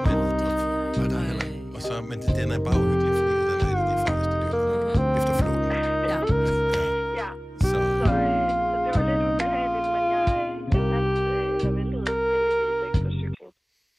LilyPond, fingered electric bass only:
\new Staff \with { instrumentName = "Fingered electric bass" } { \clef bass \time 6/8 \key c \phrygian \tempo 4. = 45 c,4 c,4. ges,,8 | f,,4 g,,8 f,,4 d,8 | des,4 des,4. ces,8 | bes,,4 c,8 bes,,4 des,8 |
c,4 c,4. ges,,8 | }